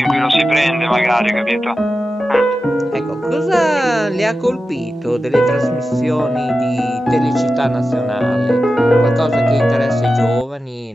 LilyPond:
<<
  \new Staff \with { instrumentName = "Grand piano" } { \time 6/8 \key cis \dorian \tempo 4. = 70 << { fis''8 e''4 dis''8. cis''16 r8 | dis''8. cis''16 b'8 ais'8 gis'8 ais'8 | b'4. r4. | b'16 cis''16 dis''4 dis''16 fis''16 e''8 fis''8 |
gis''8 e''4 dis''8 cis''8 b'16 gis'16 | ais'16 b'16 cis''16 dis''16 e''16 dis''16 cis''8 dis''16 fis''16 e''8 | } \\ { r2. | r2. | r2. | b2. |
<cis' e'>2. | <cis' e'>2. | } >> }
  \new Staff \with { instrumentName = "Grand piano" } { \clef bass \time 6/8 \key cis \dorian cis8 dis8 e8 fis8 gis8 ais8 | gis4. cis8 dis8 e8 | fis8 dis8 e8 fis8 e8 dis8 | b,8 b8 b,8 b8 b,8 b8 |
b,8 b8 b,8 b8 b,8 b8 | ais,8 ais8 ais,8 ais8 ais,8 ais8 | }
>>